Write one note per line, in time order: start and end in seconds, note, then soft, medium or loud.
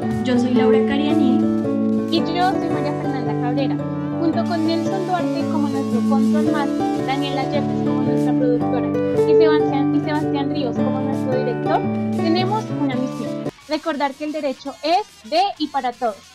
0.02 1.10 A2 medium
0.02 0.35 F#4 medium
0.36 0.55 G4 medium
0.54 1.63 A3 medium
0.54 0.72 A4 medium
0.73 1.42 F#4 medium
0.89 1.09 E4 soft
1.10 2.18 A2 medium
1.10 1.63 E4 medium
1.42 1.63 D4 medium
1.64 1.97 A3 medium
1.64 2.17 C#4 medium
1.98 2.15 A3 soft
2.17 3.78 G2 medium
2.17 2.71 D3 soft
2.17 4.30 B3 soft
2.17 2.54 D4 medium
2.51 2.60 E4 medium
2.51 2.69 F#4 medium
2.62 3.25 E4 medium
2.70 3.25 D3 medium
2.70 3.04 F#4 medium
3.04 3.78 G4 medium
3.26 4.30 D3 medium
3.58 4.32 E4 medium
3.79 4.11 F#2 medium
3.79 4.32 D4 medium
4.12 4.32 G2 medium
4.33 4.86 A2 medium
4.33 4.84 D4 medium
4.65 5.19 E4 medium
4.85 5.39 D3 medium
4.85 5.39 D4 medium
5.19 6.47 C#4 medium
5.40 6.47 A2 medium
5.40 5.72 A3 soft
5.73 5.91 A3 soft
5.92 6.44 A3 medium
6.26 6.44 A4 soft
6.45 8.60 D2 medium
6.45 6.98 D3 soft
6.45 7.32 D4 soft
6.45 7.33 E4 medium
6.80 6.98 G4 loud
6.99 8.05 D3 medium
6.99 7.86 F#4 medium
7.33 7.86 D4 soft
7.42 8.40 E4 medium
7.53 8.07 A2 medium
7.86 8.40 D4 medium
8.06 9.12 D3 medium
8.41 9.48 D4 soft
8.60 10.73 G2 medium
8.60 8.94 G4 medium
8.94 9.15 B4 loud
9.14 9.66 D3 medium
9.18 9.59 A4 medium
9.48 9.93 D4 soft
9.60 10.47 G4 medium
9.67 10.21 D3 medium
9.93 10.02 E4 medium
10.03 10.77 F#4 medium
10.22 10.75 D3 medium
10.56 10.76 G3 soft
10.75 11.29 A2 medium
10.75 11.30 D3 soft
10.75 13.49 G3 soft
10.75 11.64 D4 medium
11.13 11.32 E4 medium
11.31 11.84 D3 medium
11.31 11.85 F#4 medium
11.66 12.18 G4 loud
11.83 12.37 A2 medium
12.18 12.38 F#4 medium
12.37 12.69 B2 medium
12.37 12.92 E4 medium
12.70 12.91 C#3 medium
12.92 13.49 D2 medium
12.92 13.25 D4 medium
13.26 13.45 E4 medium
13.45 13.49 D3 medium
13.45 13.49 F#4 medium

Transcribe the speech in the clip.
Yo soy Laura Carianil Y yo soy María Fernanda Cabrera. Junto con Nelson Duarte como nuestro Control Master, Daniela Yepes como nuestra productora y Sebastián, Ríos como nuestro director, tenemos una misión. Recordar que el derecho es de y para todos,